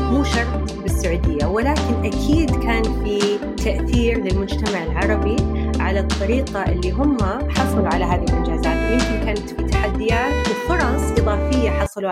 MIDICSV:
0, 0, Header, 1, 8, 480
1, 0, Start_track
1, 0, Key_signature, 0, "minor"
1, 0, Tempo, 722892
1, 1658, Time_signature, 4, 2, 24, 8
1, 7878, End_track
2, 0, Start_track
2, 0, Title_t, "Tonewheel organ"
2, 0, Program_c, 0, 16
2, 0, Note_on_c, 0, 69, 70
2, 0, Note_on_c, 0, 74, 56
2, 0, Note_on_c, 0, 79, 63
2, 0, Note_on_c, 0, 84, 76
2, 1155, Note_off_c, 0, 69, 0
2, 1155, Note_off_c, 0, 79, 0
2, 1177, Note_on_c, 0, 56, 70
2, 1177, Note_on_c, 0, 76, 58
2, 1638, Note_off_c, 0, 74, 0
2, 1639, Note_off_c, 0, 84, 0
2, 1648, Note_on_c, 0, 71, 59
2, 1648, Note_on_c, 0, 79, 58
2, 1649, Note_on_c, 0, 83, 79
2, 1651, Note_on_c, 0, 69, 70
2, 1653, Note_off_c, 0, 56, 0
2, 1653, Note_off_c, 0, 76, 0
2, 3316, Note_off_c, 0, 71, 0
2, 3317, Note_off_c, 0, 83, 0
2, 3342, Note_on_c, 0, 84, 65
2, 3344, Note_on_c, 0, 74, 63
2, 4986, Note_off_c, 0, 79, 0
2, 4988, Note_off_c, 0, 69, 0
2, 5018, Note_on_c, 0, 76, 65
2, 5020, Note_on_c, 0, 56, 70
2, 5479, Note_off_c, 0, 84, 0
2, 5480, Note_off_c, 0, 74, 0
2, 5493, Note_off_c, 0, 76, 0
2, 5494, Note_off_c, 0, 56, 0
2, 5500, Note_on_c, 0, 69, 75
2, 5500, Note_on_c, 0, 71, 59
2, 5500, Note_on_c, 0, 79, 58
2, 5503, Note_on_c, 0, 83, 79
2, 7162, Note_off_c, 0, 71, 0
2, 7162, Note_off_c, 0, 79, 0
2, 7164, Note_off_c, 0, 83, 0
2, 7179, Note_on_c, 0, 74, 55
2, 7180, Note_on_c, 0, 79, 54
2, 7183, Note_on_c, 0, 84, 69
2, 7878, Note_off_c, 0, 69, 0
2, 7878, Note_off_c, 0, 74, 0
2, 7878, Note_off_c, 0, 79, 0
2, 7878, Note_off_c, 0, 84, 0
2, 7878, End_track
3, 0, Start_track
3, 0, Title_t, "Tenor saxophone"
3, 0, Program_c, 1, 66
3, 0, Note_on_c, 1, 67, 97
3, 588, Note_off_c, 1, 67, 0
3, 5742, Note_on_c, 1, 64, 121
3, 6194, Note_off_c, 1, 64, 0
3, 6469, Note_on_c, 1, 67, 110
3, 6574, Note_off_c, 1, 67, 0
3, 6711, Note_on_c, 1, 71, 121
3, 7186, Note_on_c, 1, 69, 97
3, 7196, Note_off_c, 1, 71, 0
3, 7426, Note_on_c, 1, 62, 102
3, 7436, Note_off_c, 1, 69, 0
3, 7878, Note_off_c, 1, 62, 0
3, 7878, End_track
4, 0, Start_track
4, 0, Title_t, "Hollow-body jazz guitar"
4, 0, Program_c, 2, 26
4, 0, Note_on_c, 2, 60, 74
4, 80, Note_off_c, 2, 60, 0
4, 359, Note_on_c, 2, 62, 63
4, 433, Note_off_c, 2, 62, 0
4, 595, Note_on_c, 2, 64, 72
4, 671, Note_off_c, 2, 64, 0
4, 836, Note_on_c, 2, 60, 58
4, 911, Note_off_c, 2, 60, 0
4, 1074, Note_on_c, 2, 62, 68
4, 1150, Note_off_c, 2, 62, 0
4, 1417, Note_on_c, 2, 60, 69
4, 1514, Note_off_c, 2, 60, 0
4, 1901, Note_on_c, 2, 60, 83
4, 1997, Note_off_c, 2, 60, 0
4, 2273, Note_on_c, 2, 62, 64
4, 2350, Note_off_c, 2, 62, 0
4, 2518, Note_on_c, 2, 64, 72
4, 2592, Note_off_c, 2, 64, 0
4, 2756, Note_on_c, 2, 60, 71
4, 2831, Note_off_c, 2, 60, 0
4, 2997, Note_on_c, 2, 62, 77
4, 3072, Note_off_c, 2, 62, 0
4, 3336, Note_on_c, 2, 64, 82
4, 3433, Note_off_c, 2, 64, 0
4, 3467, Note_on_c, 2, 62, 71
4, 3545, Note_off_c, 2, 62, 0
4, 3819, Note_on_c, 2, 60, 80
4, 3915, Note_off_c, 2, 60, 0
4, 4197, Note_on_c, 2, 62, 70
4, 4272, Note_off_c, 2, 62, 0
4, 4437, Note_on_c, 2, 64, 74
4, 4512, Note_off_c, 2, 64, 0
4, 4673, Note_on_c, 2, 60, 66
4, 4750, Note_off_c, 2, 60, 0
4, 4914, Note_on_c, 2, 62, 71
4, 4990, Note_off_c, 2, 62, 0
4, 5265, Note_on_c, 2, 60, 82
4, 5359, Note_off_c, 2, 60, 0
4, 5748, Note_on_c, 2, 60, 88
4, 5841, Note_off_c, 2, 60, 0
4, 6122, Note_on_c, 2, 62, 72
4, 6195, Note_off_c, 2, 62, 0
4, 6365, Note_on_c, 2, 64, 74
4, 6437, Note_off_c, 2, 64, 0
4, 6604, Note_on_c, 2, 60, 72
4, 6677, Note_off_c, 2, 60, 0
4, 6845, Note_on_c, 2, 62, 67
4, 6917, Note_off_c, 2, 62, 0
4, 7192, Note_on_c, 2, 64, 76
4, 7283, Note_off_c, 2, 64, 0
4, 7320, Note_on_c, 2, 62, 78
4, 7394, Note_off_c, 2, 62, 0
4, 7667, Note_on_c, 2, 60, 75
4, 7760, Note_off_c, 2, 60, 0
4, 7878, End_track
5, 0, Start_track
5, 0, Title_t, "Tine electric piano"
5, 0, Program_c, 3, 4
5, 0, Control_c, 3, 64, 127
5, 0, Note_on_c, 3, 57, 64
5, 0, Note_on_c, 3, 60, 60
5, 0, Note_on_c, 3, 64, 65
5, 0, Note_on_c, 3, 67, 76
5, 1144, Note_off_c, 3, 57, 0
5, 1151, Note_off_c, 3, 60, 0
5, 1159, Note_off_c, 3, 64, 0
5, 1170, Note_on_c, 3, 56, 76
5, 1174, Note_on_c, 3, 60, 72
5, 1180, Note_off_c, 3, 67, 0
5, 1183, Note_on_c, 3, 62, 74
5, 1186, Control_c, 3, 64, 0
5, 1188, Note_on_c, 3, 67, 88
5, 1300, Control_c, 3, 64, 127
5, 1635, Note_on_c, 3, 59, 72
5, 1643, Note_off_c, 3, 60, 0
5, 1651, Note_on_c, 3, 60, 69
5, 1654, Note_off_c, 3, 56, 0
5, 1661, Note_off_c, 3, 62, 0
5, 1663, Note_off_c, 3, 67, 0
5, 1666, Control_c, 3, 64, 0
5, 1666, Note_on_c, 3, 64, 67
5, 1679, Note_on_c, 3, 67, 80
5, 1801, Control_c, 3, 64, 127
5, 3300, Note_off_c, 3, 59, 0
5, 3308, Note_off_c, 3, 60, 0
5, 3315, Note_off_c, 3, 64, 0
5, 3322, Note_off_c, 3, 67, 0
5, 3325, Note_on_c, 3, 57, 83
5, 3343, Note_on_c, 3, 60, 72
5, 3347, Control_c, 3, 64, 0
5, 3357, Note_on_c, 3, 64, 76
5, 3372, Note_on_c, 3, 66, 77
5, 3403, Note_off_c, 3, 66, 0
5, 3415, Note_on_c, 3, 67, 94
5, 3466, Control_c, 3, 64, 127
5, 4985, Note_off_c, 3, 57, 0
5, 4994, Note_off_c, 3, 60, 0
5, 5001, Note_off_c, 3, 64, 0
5, 5019, Note_on_c, 3, 55, 65
5, 5027, Control_c, 3, 64, 0
5, 5030, Note_off_c, 3, 67, 0
5, 5030, Note_on_c, 3, 60, 72
5, 5036, Note_on_c, 3, 62, 81
5, 5044, Note_on_c, 3, 67, 92
5, 5064, Note_on_c, 3, 56, 76
5, 5066, Note_off_c, 3, 55, 0
5, 5145, Control_c, 3, 64, 127
5, 5485, Note_on_c, 3, 59, 80
5, 5490, Note_off_c, 3, 60, 0
5, 5498, Note_on_c, 3, 60, 70
5, 5507, Note_off_c, 3, 62, 0
5, 5507, Control_c, 3, 64, 0
5, 5511, Note_off_c, 3, 67, 0
5, 5517, Note_on_c, 3, 64, 65
5, 5521, Note_off_c, 3, 56, 0
5, 5528, Note_on_c, 3, 67, 80
5, 5640, Control_c, 3, 64, 127
5, 7145, Note_off_c, 3, 59, 0
5, 7152, Note_off_c, 3, 60, 0
5, 7161, Note_off_c, 3, 64, 0
5, 7167, Note_off_c, 3, 67, 0
5, 7167, Note_on_c, 3, 57, 74
5, 7182, Note_on_c, 3, 60, 62
5, 7186, Control_c, 3, 64, 0
5, 7198, Note_on_c, 3, 64, 64
5, 7212, Note_on_c, 3, 67, 79
5, 7295, Control_c, 3, 64, 127
5, 7878, Note_off_c, 3, 57, 0
5, 7878, Note_off_c, 3, 60, 0
5, 7878, Note_off_c, 3, 64, 0
5, 7878, Note_off_c, 3, 67, 0
5, 7878, End_track
6, 0, Start_track
6, 0, Title_t, "Analog synth bass"
6, 0, Program_c, 4, 38
6, 0, Note_on_c, 4, 38, 105
6, 434, Note_off_c, 4, 38, 0
6, 466, Note_on_c, 4, 36, 43
6, 517, Note_off_c, 4, 36, 0
6, 587, Note_on_c, 4, 36, 95
6, 860, Note_off_c, 4, 36, 0
6, 943, Note_on_c, 4, 38, 47
6, 995, Note_off_c, 4, 38, 0
6, 1077, Note_on_c, 4, 38, 82
6, 1182, Note_on_c, 4, 40, 101
6, 1192, Note_off_c, 4, 38, 0
6, 1369, Note_off_c, 4, 40, 0
6, 1420, Note_on_c, 4, 32, 100
6, 1607, Note_off_c, 4, 32, 0
6, 1655, Note_on_c, 4, 33, 111
6, 2033, Note_off_c, 4, 33, 0
6, 2276, Note_on_c, 4, 35, 41
6, 2317, Note_off_c, 4, 35, 0
6, 2378, Note_on_c, 4, 35, 97
6, 2754, Note_off_c, 4, 35, 0
6, 2868, Note_on_c, 4, 38, 44
6, 2919, Note_off_c, 4, 38, 0
6, 2996, Note_on_c, 4, 38, 83
6, 3078, Note_off_c, 4, 38, 0
6, 3234, Note_on_c, 4, 36, 83
6, 3317, Note_off_c, 4, 36, 0
6, 3338, Note_on_c, 4, 38, 106
6, 3526, Note_off_c, 4, 38, 0
6, 3581, Note_on_c, 4, 38, 103
6, 4273, Note_off_c, 4, 38, 0
6, 4306, Note_on_c, 4, 36, 48
6, 4357, Note_off_c, 4, 36, 0
6, 4430, Note_on_c, 4, 36, 92
6, 4702, Note_off_c, 4, 36, 0
6, 4787, Note_on_c, 4, 38, 45
6, 4838, Note_off_c, 4, 38, 0
6, 4922, Note_on_c, 4, 38, 80
6, 5001, Note_off_c, 4, 38, 0
6, 5027, Note_on_c, 4, 40, 97
6, 5212, Note_off_c, 4, 40, 0
6, 5264, Note_on_c, 4, 32, 89
6, 5450, Note_off_c, 4, 32, 0
6, 5504, Note_on_c, 4, 33, 89
6, 6195, Note_off_c, 4, 33, 0
6, 6228, Note_on_c, 4, 35, 45
6, 6279, Note_off_c, 4, 35, 0
6, 6360, Note_on_c, 4, 35, 94
6, 6629, Note_off_c, 4, 35, 0
6, 6710, Note_on_c, 4, 38, 44
6, 6760, Note_off_c, 4, 38, 0
6, 6842, Note_on_c, 4, 38, 90
6, 6921, Note_off_c, 4, 38, 0
6, 7087, Note_on_c, 4, 36, 90
6, 7164, Note_off_c, 4, 36, 0
6, 7189, Note_on_c, 4, 38, 98
6, 7373, Note_off_c, 4, 38, 0
6, 7424, Note_on_c, 4, 38, 107
6, 7878, Note_off_c, 4, 38, 0
6, 7878, End_track
7, 0, Start_track
7, 0, Title_t, "Muted hollow-body jazz guitar strokes"
7, 469, Note_on_c, 9, 29, 41
7, 535, Note_off_c, 9, 29, 0
7, 943, Note_on_c, 9, 29, 38
7, 1009, Note_off_c, 9, 29, 0
7, 2383, Note_on_c, 9, 29, 39
7, 2450, Note_off_c, 9, 29, 0
7, 2860, Note_on_c, 9, 29, 45
7, 2926, Note_off_c, 9, 29, 0
7, 3100, Note_on_c, 9, 29, 44
7, 3166, Note_off_c, 9, 29, 0
7, 4304, Note_on_c, 9, 29, 42
7, 4370, Note_off_c, 9, 29, 0
7, 4784, Note_on_c, 9, 29, 40
7, 4851, Note_off_c, 9, 29, 0
7, 6229, Note_on_c, 9, 29, 41
7, 6296, Note_off_c, 9, 29, 0
7, 6714, Note_on_c, 9, 29, 40
7, 6780, Note_off_c, 9, 29, 0
7, 6953, Note_on_c, 9, 29, 44
7, 7019, Note_off_c, 9, 29, 0
7, 7878, End_track
8, 0, Start_track
8, 0, Title_t, "Drums"
8, 210, Note_on_c, 9, 42, 91
8, 220, Note_on_c, 9, 39, 102
8, 220, Note_on_c, 9, 62, 28
8, 225, Note_on_c, 9, 38, 127
8, 277, Note_off_c, 9, 42, 0
8, 286, Note_off_c, 9, 62, 0
8, 287, Note_off_c, 9, 39, 0
8, 291, Note_off_c, 9, 38, 0
8, 358, Note_on_c, 9, 63, 57
8, 425, Note_off_c, 9, 63, 0
8, 454, Note_on_c, 9, 62, 28
8, 454, Note_on_c, 9, 64, 58
8, 455, Note_on_c, 9, 42, 66
8, 520, Note_off_c, 9, 62, 0
8, 520, Note_off_c, 9, 64, 0
8, 521, Note_off_c, 9, 42, 0
8, 583, Note_on_c, 9, 36, 99
8, 650, Note_off_c, 9, 36, 0
8, 691, Note_on_c, 9, 42, 75
8, 758, Note_off_c, 9, 42, 0
8, 822, Note_on_c, 9, 36, 89
8, 889, Note_off_c, 9, 36, 0
8, 930, Note_on_c, 9, 42, 67
8, 940, Note_on_c, 9, 36, 86
8, 943, Note_on_c, 9, 63, 67
8, 997, Note_off_c, 9, 42, 0
8, 1007, Note_off_c, 9, 36, 0
8, 1009, Note_off_c, 9, 63, 0
8, 1170, Note_on_c, 9, 42, 79
8, 1175, Note_on_c, 9, 63, 68
8, 1176, Note_on_c, 9, 39, 92
8, 1181, Note_on_c, 9, 38, 113
8, 1236, Note_off_c, 9, 42, 0
8, 1242, Note_off_c, 9, 63, 0
8, 1243, Note_off_c, 9, 39, 0
8, 1247, Note_off_c, 9, 38, 0
8, 1313, Note_on_c, 9, 64, 65
8, 1380, Note_off_c, 9, 64, 0
8, 1408, Note_on_c, 9, 46, 53
8, 1423, Note_on_c, 9, 62, 27
8, 1423, Note_on_c, 9, 63, 47
8, 1474, Note_off_c, 9, 46, 0
8, 1489, Note_off_c, 9, 62, 0
8, 1489, Note_off_c, 9, 63, 0
8, 1545, Note_on_c, 9, 36, 93
8, 1611, Note_off_c, 9, 36, 0
8, 1647, Note_on_c, 9, 42, 75
8, 1653, Note_on_c, 9, 36, 114
8, 1714, Note_off_c, 9, 42, 0
8, 1719, Note_off_c, 9, 36, 0
8, 1887, Note_on_c, 9, 42, 74
8, 1953, Note_off_c, 9, 42, 0
8, 2127, Note_on_c, 9, 42, 103
8, 2137, Note_on_c, 9, 39, 103
8, 2139, Note_on_c, 9, 62, 24
8, 2142, Note_on_c, 9, 38, 127
8, 2193, Note_off_c, 9, 42, 0
8, 2204, Note_off_c, 9, 39, 0
8, 2205, Note_off_c, 9, 62, 0
8, 2208, Note_off_c, 9, 38, 0
8, 2285, Note_on_c, 9, 63, 58
8, 2352, Note_off_c, 9, 63, 0
8, 2376, Note_on_c, 9, 42, 67
8, 2380, Note_on_c, 9, 64, 57
8, 2443, Note_off_c, 9, 42, 0
8, 2446, Note_off_c, 9, 64, 0
8, 2611, Note_on_c, 9, 42, 77
8, 2615, Note_on_c, 9, 36, 84
8, 2619, Note_on_c, 9, 62, 30
8, 2677, Note_off_c, 9, 42, 0
8, 2682, Note_off_c, 9, 36, 0
8, 2686, Note_off_c, 9, 62, 0
8, 2854, Note_on_c, 9, 42, 64
8, 2862, Note_on_c, 9, 36, 93
8, 2867, Note_on_c, 9, 63, 64
8, 2920, Note_off_c, 9, 42, 0
8, 2929, Note_off_c, 9, 36, 0
8, 2933, Note_off_c, 9, 63, 0
8, 3094, Note_on_c, 9, 42, 82
8, 3099, Note_on_c, 9, 62, 32
8, 3099, Note_on_c, 9, 63, 72
8, 3100, Note_on_c, 9, 39, 87
8, 3104, Note_on_c, 9, 38, 125
8, 3160, Note_off_c, 9, 42, 0
8, 3165, Note_off_c, 9, 62, 0
8, 3165, Note_off_c, 9, 63, 0
8, 3167, Note_off_c, 9, 39, 0
8, 3171, Note_off_c, 9, 38, 0
8, 3236, Note_on_c, 9, 64, 62
8, 3302, Note_off_c, 9, 64, 0
8, 3332, Note_on_c, 9, 42, 70
8, 3347, Note_on_c, 9, 63, 45
8, 3399, Note_off_c, 9, 42, 0
8, 3413, Note_off_c, 9, 63, 0
8, 3572, Note_on_c, 9, 42, 87
8, 3576, Note_on_c, 9, 36, 122
8, 3579, Note_on_c, 9, 62, 28
8, 3638, Note_off_c, 9, 42, 0
8, 3642, Note_off_c, 9, 36, 0
8, 3646, Note_off_c, 9, 62, 0
8, 3810, Note_on_c, 9, 42, 72
8, 3821, Note_on_c, 9, 62, 29
8, 3877, Note_off_c, 9, 42, 0
8, 3887, Note_off_c, 9, 62, 0
8, 4050, Note_on_c, 9, 42, 103
8, 4060, Note_on_c, 9, 39, 113
8, 4064, Note_on_c, 9, 38, 119
8, 4116, Note_off_c, 9, 42, 0
8, 4126, Note_off_c, 9, 39, 0
8, 4131, Note_off_c, 9, 38, 0
8, 4204, Note_on_c, 9, 63, 64
8, 4270, Note_off_c, 9, 63, 0
8, 4296, Note_on_c, 9, 42, 69
8, 4297, Note_on_c, 9, 62, 29
8, 4297, Note_on_c, 9, 64, 61
8, 4362, Note_off_c, 9, 42, 0
8, 4363, Note_off_c, 9, 62, 0
8, 4363, Note_off_c, 9, 64, 0
8, 4425, Note_on_c, 9, 36, 91
8, 4492, Note_off_c, 9, 36, 0
8, 4533, Note_on_c, 9, 42, 81
8, 4539, Note_on_c, 9, 62, 27
8, 4599, Note_off_c, 9, 42, 0
8, 4606, Note_off_c, 9, 62, 0
8, 4774, Note_on_c, 9, 42, 69
8, 4784, Note_on_c, 9, 36, 91
8, 4784, Note_on_c, 9, 62, 35
8, 4784, Note_on_c, 9, 63, 66
8, 4840, Note_off_c, 9, 42, 0
8, 4850, Note_off_c, 9, 36, 0
8, 4850, Note_off_c, 9, 62, 0
8, 4850, Note_off_c, 9, 63, 0
8, 5015, Note_on_c, 9, 62, 35
8, 5015, Note_on_c, 9, 63, 64
8, 5016, Note_on_c, 9, 42, 97
8, 5022, Note_on_c, 9, 39, 97
8, 5027, Note_on_c, 9, 38, 118
8, 5081, Note_off_c, 9, 62, 0
8, 5081, Note_off_c, 9, 63, 0
8, 5083, Note_off_c, 9, 42, 0
8, 5089, Note_off_c, 9, 39, 0
8, 5093, Note_off_c, 9, 38, 0
8, 5157, Note_on_c, 9, 64, 65
8, 5223, Note_off_c, 9, 64, 0
8, 5254, Note_on_c, 9, 42, 74
8, 5262, Note_on_c, 9, 63, 50
8, 5321, Note_off_c, 9, 42, 0
8, 5328, Note_off_c, 9, 63, 0
8, 5391, Note_on_c, 9, 36, 82
8, 5457, Note_off_c, 9, 36, 0
8, 5493, Note_on_c, 9, 42, 73
8, 5498, Note_on_c, 9, 36, 106
8, 5560, Note_off_c, 9, 42, 0
8, 5565, Note_off_c, 9, 36, 0
8, 5733, Note_on_c, 9, 42, 75
8, 5799, Note_off_c, 9, 42, 0
8, 5971, Note_on_c, 9, 42, 97
8, 5981, Note_on_c, 9, 39, 113
8, 5985, Note_on_c, 9, 38, 121
8, 6037, Note_off_c, 9, 42, 0
8, 6047, Note_off_c, 9, 39, 0
8, 6051, Note_off_c, 9, 38, 0
8, 6118, Note_on_c, 9, 63, 64
8, 6185, Note_off_c, 9, 63, 0
8, 6213, Note_on_c, 9, 64, 57
8, 6217, Note_on_c, 9, 42, 69
8, 6279, Note_off_c, 9, 64, 0
8, 6283, Note_off_c, 9, 42, 0
8, 6456, Note_on_c, 9, 42, 80
8, 6459, Note_on_c, 9, 36, 97
8, 6459, Note_on_c, 9, 62, 29
8, 6522, Note_off_c, 9, 42, 0
8, 6526, Note_off_c, 9, 36, 0
8, 6526, Note_off_c, 9, 62, 0
8, 6699, Note_on_c, 9, 42, 66
8, 6706, Note_on_c, 9, 36, 87
8, 6707, Note_on_c, 9, 63, 72
8, 6765, Note_off_c, 9, 42, 0
8, 6773, Note_off_c, 9, 36, 0
8, 6773, Note_off_c, 9, 63, 0
8, 6937, Note_on_c, 9, 42, 86
8, 6938, Note_on_c, 9, 63, 71
8, 6943, Note_on_c, 9, 39, 103
8, 6947, Note_on_c, 9, 38, 121
8, 7003, Note_off_c, 9, 42, 0
8, 7004, Note_off_c, 9, 63, 0
8, 7010, Note_off_c, 9, 39, 0
8, 7014, Note_off_c, 9, 38, 0
8, 7073, Note_on_c, 9, 64, 62
8, 7140, Note_off_c, 9, 64, 0
8, 7173, Note_on_c, 9, 42, 67
8, 7182, Note_on_c, 9, 63, 44
8, 7240, Note_off_c, 9, 42, 0
8, 7249, Note_off_c, 9, 63, 0
8, 7415, Note_on_c, 9, 42, 77
8, 7419, Note_on_c, 9, 36, 111
8, 7422, Note_on_c, 9, 62, 28
8, 7422, Note_on_c, 9, 64, 58
8, 7481, Note_off_c, 9, 42, 0
8, 7485, Note_off_c, 9, 36, 0
8, 7489, Note_off_c, 9, 62, 0
8, 7489, Note_off_c, 9, 64, 0
8, 7653, Note_on_c, 9, 42, 74
8, 7662, Note_on_c, 9, 62, 29
8, 7720, Note_off_c, 9, 42, 0
8, 7728, Note_off_c, 9, 62, 0
8, 7878, End_track
0, 0, End_of_file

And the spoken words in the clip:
مو شرط بالسعودية ولكن أكيد كان في تأثير للمجتمع العربي على الطريقة اللي هم حصلوا على هذه الإنجازات. ويمكن كانت في تحديات وفرص إضافية حصلوا